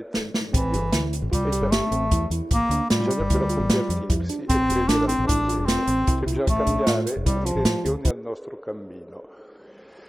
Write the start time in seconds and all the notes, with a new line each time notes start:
0.14 snare
0.34 snare
0.52 A1 E3 C4, kick, closed hi-hat
0.74 G1, closed hi-hat
0.92 D2 E4, snare, closed hi-hat
1.13 closed hi-hat
1.22 A1
1.32 C2 G3 F4, kick, closed hi-hat
1.52 G4, closed hi-hat
1.61 G1
1.71 A3 G4, snare, closed hi-hat
1.91 A1 C4, closed hi-hat
2.11 E2 E4, kick, closed hi-hat
2.30 E2 E4, closed hi-hat
2.51 A1 A#3, kick, closed hi-hat
2.69 D2 D4, closed hi-hat
2.90 A2 G3 F4, snare, closed hi-hat
3.11 closed hi-hat
3.20 G1
3.30 D2 E4, kick, closed hi-hat
3.49 F4, closed hi-hat
3.60 A1
3.69 A2 F4, snare, closed hi-hat
3.89 F2, closed hi-hat
4.09 F2 E4, kick, closed hi-hat
4.29 D4, closed hi-hat
4.49 A1 C4, kick, closed hi-hat
4.69 E1, closed hi-hat
4.88 A1 D4, snare, closed hi-hat
5.07 C4, closed hi-hat
5.18 A1
5.27 A1 D4 E4, kick, closed hi-hat
5.48 F4, closed hi-hat
5.58 E1 D4
5.66 C4 F4, snare, closed hi-hat
5.87 A1 C4, closed hi-hat
6.07 C2 E4, kick, closed hi-hat
6.26 C2 E4, closed hi-hat
6.47 A1 A3, kick, closed hi-hat
6.66 A#1 D4, kick, closed hi-hat
6.86 A2 F4, snare, closed hi-hat
7.07 closed hi-hat
7.16 F1
7.26 C2 G3 E4, kick, closed hi-hat
7.45 F3 F4, closed hi-hat
7.55 A1
7.65 A2 F4, snare, closed hi-hat
7.85 D2, closed hi-hat
8.05 D2 E4, kick, closed hi-hat